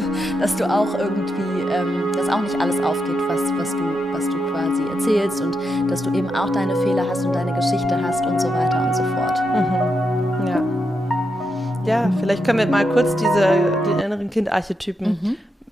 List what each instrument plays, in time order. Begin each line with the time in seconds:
Already playing: analog synth pad F#3 C#4 D#4 A#4, synth pluck C#4
0.48 analog synth pad G#4
0.65 synth pluck F4
1.41 synth pluck F#3
3.34 synth pluck C#5
3.59 synth pluck G#3
4.15 synth pluck B4
5.19 analog synth pad B2
6.30 soft synth lead B4
7.11 soft synth lead C#5
7.24 analog synth pad F#4
7.36 soft synth lead F5
8.45 soft synth lead F#5
8.72 synth pluck F6
9.80 synth pluck D#5
10.55 synth pluck D#4
11.11 synth pluck A#5
11.66 analog synth pad D#3
11.90 analog synth pad F4
11.97 analog synth pad D#5
12.04 synth pluck F#3
12.69 synth pluck C#4
12.79 soft synth lead B4
13.25 synth pluck A#5
13.50 synth pluck F4
13.59 soft synth lead C#5
13.86 soft synth lead D#5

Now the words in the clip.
dass du auch irgendwie, ähm, dass auch nicht alles aufgeht, was, was du, was du quasi erzählst und dass du eben auch deine Fehler hast und deine Geschichte hast und so weiter und so fort. Mhm. Ja. Ja, vielleicht können wir mal kurz diese, die inneren Kindarchetypen mhm